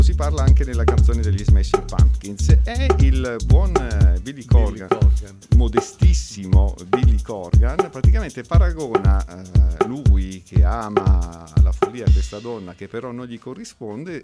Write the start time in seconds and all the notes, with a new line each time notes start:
Already playing: D2
0.12 cabasa
0.23 cabasa
0.37 D2, closed hi-hat, cabasa
0.47 kick, closed hi-hat, cabasa
0.63 cabasa
0.73 D2, cabasa
0.88 cross-stick, closed hi-hat, cabasa
0.98 kick, closed hi-hat, cabasa
1.13 cabasa
1.23 F#2, closed hi-hat, cabasa
1.38 D1, closed hi-hat, cabasa
1.48 kick, cabasa
1.64 cabasa
1.74 cross-stick, closed hi-hat, cabasa
1.89 closed hi-hat, cabasa
1.99 kick, closed hi-hat, cabasa
2.14 cabasa
2.24 cabasa
2.39 D2, closed hi-hat, cabasa
2.49 kick, closed hi-hat, cabasa
2.65 cabasa
2.75 D2, closed hi-hat, cabasa
2.90 cross-stick, closed hi-hat, cabasa
3.00 kick, closed hi-hat, cabasa
3.15 cabasa
3.25 closed hi-hat, cabasa
3.40 A1, closed hi-hat, cabasa
3.50 kick, cabasa
3.65 cabasa
3.76 cross-stick, closed hi-hat, cabasa
3.91 D2, closed hi-hat, cabasa
4.01 kick, cabasa
4.16 cabasa
4.26 cabasa
4.41 cabasa
4.51 kick, cabasa
4.66 cabasa
4.77 cabasa
4.91 cross-stick, cabasa
5.02 kick, cabasa
5.17 cabasa
5.27 cabasa
5.42 cabasa
5.52 kick, cabasa
5.67 cabasa
5.77 cross-stick, cabasa
5.92 cabasa
6.02 kick, cabasa
6.17 cabasa
6.28 cabasa
6.43 cabasa
6.53 kick, cabasa
6.68 cabasa
6.78 cabasa
6.93 cross-stick, cabasa
7.03 kick, cabasa
7.18 cabasa
7.29 cabasa
7.44 cabasa
7.54 kick, cabasa
7.69 cabasa
7.79 cross-stick, cabasa
7.94 cabasa
8.04 kick, cabasa
8.19 cabasa
8.29 cabasa
8.44 cabasa
8.54 kick, cabasa
8.70 cabasa
8.80 cabasa
8.95 cross-stick, cabasa
9.05 kick, cabasa
9.20 cabasa
9.30 cabasa
9.45 cabasa
9.55 kick, cabasa
9.70 cabasa
9.81 cross-stick, cabasa
9.96 cabasa
10.06 kick, cabasa
10.21 cabasa
10.31 cabasa
10.46 cabasa
10.56 kick, cabasa
10.71 cabasa
10.82 cabasa
10.97 cross-stick, cabasa
11.06 kick, cabasa
11.22 cabasa
11.32 cabasa
11.47 cabasa
11.57 kick, cabasa
11.72 cabasa
11.82 cross-stick, cabasa
11.97 cabasa
12.07 kick, crash